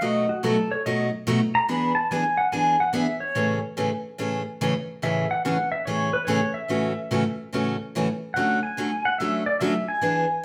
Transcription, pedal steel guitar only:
0.03 0.29 D#5 medium
0.29 0.43 F#4 soft
0.45 0.71 A4 medium
0.71 0.85 C#5 medium
0.86 1.02 D#5 loud
1.55 1.69 A#5 loud
1.69 1.95 B5 loud
1.95 2.09 A5 medium
2.12 2.38 G#5 loud
2.37 2.52 F#5 loud
2.52 2.79 G#5 loud
2.80 2.94 F#5 medium
2.95 3.21 E5 medium
3.20 3.60 C#5 loud
5.03 5.30 E5 medium
5.31 5.44 F#5 medium
5.45 5.70 F#5 medium
5.72 5.86 E5 medium
5.85 6.14 C#5 medium
6.13 6.28 B4 medium
6.25 6.54 C#5 medium
6.54 7.34 E5 medium
8.34 8.60 F#5 medium
8.63 9.05 G#5 medium
9.05 9.19 F#5 medium
9.18 9.46 E5 medium
9.46 9.59 D5 medium
9.60 9.88 E5 medium
9.88 10.45 G#5 medium

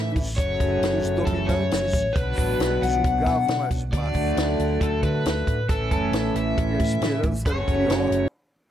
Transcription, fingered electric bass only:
0.00 0.14 A2 medium
0.15 0.36 A1 medium
0.38 0.58 F#1 medium
0.60 0.80 F#1 medium
0.81 1.02 F#1 medium
1.04 1.24 F#1 medium
1.26 1.47 F#1 medium
1.49 1.69 F#2 medium
1.71 1.91 F#1 medium
1.93 2.13 A1 medium
2.16 2.36 B1 medium
2.38 2.58 A1 medium
2.59 2.79 B1 medium
2.82 3.02 B1 medium
3.04 3.24 B1 medium
3.26 3.46 B2 medium
3.49 3.68 B2 medium
3.70 3.90 B1 medium
3.92 4.12 D2 medium
4.15 4.35 D2 medium
4.36 4.57 D2 medium
4.59 4.79 D2 medium
4.81 5.01 D2 medium
5.03 5.23 D3 medium
5.25 5.45 D2 medium
5.47 5.67 A2 medium
5.69 5.89 A1 medium
5.92 6.11 F#1 medium
6.11 6.32 A1 medium
6.34 6.55 A1 medium
6.58 6.78 A1 medium
6.79 7.00 A2 medium
7.01 7.21 A2 medium
7.23 7.44 A1 medium
7.46 7.66 F#1 medium
7.68 7.88 F#1 medium
7.88 8.09 F#1 medium
8.10 8.28 F#1 medium

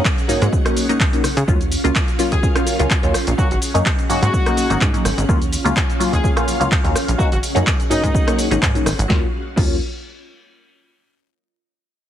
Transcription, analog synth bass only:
0.29 0.39 G#2 soft
0.42 0.49 G#2 loud
1.24 1.34 C#3 soft
1.37 1.44 C#3 loud
1.48 1.77 D#2 medium
1.85 1.91 C#2 medium
2.32 2.39 D#2 loud
2.80 2.87 C#2 medium
3.03 3.14 D#2 loud
3.14 3.25 A#1 soft
3.27 3.34 A#1 loud
3.51 3.58 G#1 medium
3.75 3.82 F#2 medium
4.10 4.20 G#2 soft
4.22 4.29 G#2 loud
4.70 4.77 G#1 medium
4.81 4.97 G#2 loud
5.05 5.13 G#1 medium
5.18 5.25 G#1 loud
5.29 5.58 D#2 medium
5.66 5.72 C#2 medium
6.13 6.20 D#2 loud
6.61 6.68 C#2 medium
6.85 6.95 D#2 loud
6.96 7.06 A#1 soft
7.08 7.15 A#1 loud
7.32 7.39 G#1 medium
7.56 7.63 F#2 medium
7.91 8.01 G#2 soft
8.03 8.10 G#2 loud
8.51 8.58 G#1 medium
8.62 8.78 G#2 loud
8.86 8.94 G#1 medium
8.99 9.06 G#1 loud
9.10 9.24 D#2 loud
9.57 9.80 D#2 loud

